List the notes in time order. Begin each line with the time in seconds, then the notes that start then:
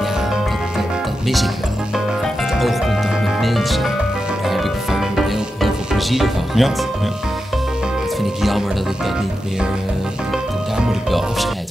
Already playing: G#3 D5
0.01 G#2, high conga
0.16 G#2 C4 F4 G#4, bombo low, bombo rim, high conga, low conga, short guiro
0.31 G#3 C5, bombo rim, high conga, short guiro
0.46 F2 F3 G#4, bombo low, bombo rim, high conga, low conga, long guiro
0.60 C4 F4 G#4
0.75 C4 F4 G#4, bombo rim, high conga, short guiro
0.90 C4 F4 G#4, bombo rim, short guiro
1.05 C2, bombo rim, high conga, low conga, long guiro
1.20 G#2, high conga
1.33 G#2 C4 F4 G4, bombo low, bombo rim, high conga, low conga, short guiro
1.49 bombo rim, high conga, short guiro
1.64 G#2, bombo low, bombo rim, cowbell, high conga, low conga, long guiro
1.78 C4 D#4 G#4
1.93 G#3 C4 D#4 G#4 C5, bombo rim, high conga, short guiro
2.08 C4 D#4 F4, bombo rim, short guiro
2.23 D#2 D#4 G5, bombo rim, cowbell, high conga, low conga, long guiro
2.38 C3 C4 F5, high conga
2.52 C3 C4 D#4 F4, bombo low, bombo rim, high conga, low timbale, short guiro
2.66 bombo rim, high conga, short guiro
2.82 G#2 C4 D#5, bombo low, bombo rim, cowbell, high conga, long guiro
2.97 C4 D#4 G#4
3.11 C4 D#4 G#4, bombo rim, high conga, short guiro
3.26 C4 D#4 G#4, bombo rim, short guiro
3.40 D#2, bombo rim, cowbell, high conga, low conga, long guiro
3.56 C3 A#3 D5, high conga
3.70 C3 G#3 C4 D#4 G#4 C5, bombo low, bombo rim, high conga, low conga, low timbale, short guiro
3.84 B3 D5, bombo rim, high conga, short guiro
3.99 G2, bombo low, bombo rim, cowbell, high conga, long guiro
4.14 G3 B3 D4 G4 B4
4.29 B3 D4 G4, bombo rim, high conga, short guiro
4.43 G#3 B3 D4 G4 C5, bombo rim, short guiro
4.58 D2 B3 D5, bombo rim, cowbell, high conga, low conga, long guiro
4.73 B2 G3 B4, high conga
4.88 B2 D3 B3 D4 G4, bombo low, bombo rim, high conga, low conga, short guiro
5.02 G3 B4, bombo rim, high conga, short guiro
5.17 G1 G3 B3 D4 G4 B4 D5, bombo low, low conga, high timbale, long guiro
5.61 G1 G3 B3 D4 G4 B4 D5, bombo low, low conga, high timbale, long guiro
5.90 G1 G3 B3 D4 G4 B4 D5, bombo low, low conga, high timbale, long guiro
6.20 G1 G3 B3 D4 G4 B4 D5, bombo low, low conga, high timbale, long guiro
6.35 C2, bombo low, cowbell, high conga, long guiro
6.49 C4 D#4 G4, bombo rim
6.64 C4 D#4 G4, bombo rim, high conga, short guiro
6.79 C5, short guiro
6.94 G2 D#5, cowbell, high conga, low conga, long guiro
7.23 G2 C4 D#4 A#4, bombo low, bombo rim, high conga, short guiro
7.38 short guiro
7.53 C2 C5, bombo low, cowbell, high conga, long guiro
7.67 C4 D#4 G4 A#4
7.82 C4 D#4 G4 C5, bombo rim, high conga, short guiro
7.97 A#4, short guiro
8.12 G2 C5, cowbell, high conga, low conga, long guiro
8.41 G2 C4 D#4 G4, bombo low, bombo rim, high conga, low conga, short guiro
8.56 short guiro
8.71 C2, bombo low, cowbell, high conga, long guiro
8.85 C4 D#4 G4, bombo rim
8.99 C4 D#4 F4, bombo rim, high conga, short guiro
9.15 short guiro
9.30 G2, cowbell, high conga, low conga, long guiro
9.59 G2 C4 D#4 G4, bombo low, bombo rim, high conga, short guiro
9.74 short guiro
9.89 C2, bombo low, cowbell, high conga, low conga, long guiro
10.04 C4 D#4 G4
10.18 C4 D#4 G4, bombo rim, high conga, short guiro
10.34 C5, short guiro
10.48 G2 D#5, cowbell, high conga, low conga, long guiro
10.77 G2 C4 D#4 A#4, bombo low, bombo rim, high conga, low conga, low timbale, short guiro
10.91 short guiro
11.07 G1 C5, bombo low, cowbell, high conga, long guiro
11.22 A#3 D4 G4 A#4
11.36 A#3 D4 F4 C5, bombo rim, high conga, short guiro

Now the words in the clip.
ja, dat, dat, dat mis ik wel. Uh, het oogcontact met mensen, daar heb ik van heel, heel veel plezier van gehad. Ja, ja. Dat vind ik jammer dat ik dat niet meer, dat, daar moet ik wel afscheid